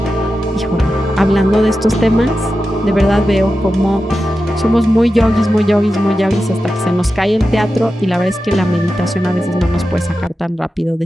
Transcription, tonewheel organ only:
0.00 2.95 A3 soft
0.00 2.95 D#4 medium
0.00 2.95 G4 medium
0.79 1.15 A4 medium
0.79 0.82 B4 medium
0.83 1.17 C5 medium
1.18 1.51 A4 medium
1.18 1.53 C5 medium
1.54 1.88 A4 medium
1.54 1.89 C5 medium
1.92 2.25 F4 medium
1.92 2.27 G#4 medium
2.29 2.62 F4 medium
2.29 2.64 G#4 medium
2.66 2.99 F4 medium
2.66 3.01 G#4 medium
3.00 4.07 G3 medium
3.00 3.36 A3 medium
3.00 4.07 D#4 medium
3.00 3.37 F4 medium
3.40 3.72 A3 medium
3.40 3.74 F4 medium
3.78 4.10 A3 medium
3.78 4.12 F4 medium
4.15 4.84 F4 loud
5.17 5.21 D5 medium
5.21 5.38 D#5 loud
5.39 5.56 C5 medium
5.58 5.75 G#4 medium
5.76 5.93 F4 medium
5.95 6.30 D#4 medium
6.31 6.65 A3 medium
6.31 6.67 F4 medium
7.39 7.89 G#3 medium
7.39 7.89 C4 medium
7.39 7.89 D4 medium
8.12 8.16 C#5 medium
8.17 9.77 D5 medium
9.25 9.58 G#3 soft
9.25 9.59 C4 soft
9.25 9.59 D4 medium
9.82 10.16 C5 medium
10.17 10.27 A#4 medium

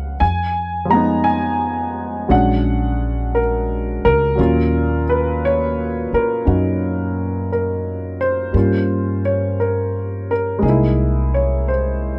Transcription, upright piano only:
0.00 0.19 F3 soft
0.00 0.20 G#3 soft
0.00 0.21 A#3 soft
0.00 0.21 C#4 soft
0.00 0.22 F5 medium
0.00 0.16 F#5 medium
0.20 0.93 G#5 medium
0.85 2.27 F3 soft
0.85 2.27 G#3 soft
0.91 2.31 B3 soft
0.91 1.26 A#5 medium
0.96 2.33 D#4 soft
1.24 2.32 G#5 medium
2.28 4.34 F#3 soft
2.28 4.38 G#3 soft
2.28 4.38 C#4 soft
2.28 4.39 D4 soft
2.28 3.38 F#5 medium
3.35 4.01 A#4 medium
4.05 5.04 A#4 medium
4.35 8.54 A#2 soft
4.35 8.53 F#3 soft
4.35 6.44 C#4 soft
4.41 8.55 F4 medium
5.09 5.41 B4 medium
5.45 6.10 C#5 medium
6.14 7.47 A#4 medium
6.45 8.54 C#4 soft
6.45 8.54 D#4 soft
6.45 8.55 F#4 soft
7.52 8.17 A#4 medium
8.21 9.21 C5 medium
8.52 10.62 G3 soft
8.52 10.60 A#3 soft
8.52 10.64 C#4 soft
8.57 10.65 F4 soft
9.25 9.57 C#5 medium
9.60 10.29 A#4 medium
10.31 10.62 A#4 medium
10.59 12.18 G#3 soft
10.59 12.18 A#3 soft
10.59 12.18 G#4 soft
10.65 12.18 D#4 soft
10.65 12.18 E4 soft
11.34 11.70 C#5 medium
11.68 12.18 C5 medium

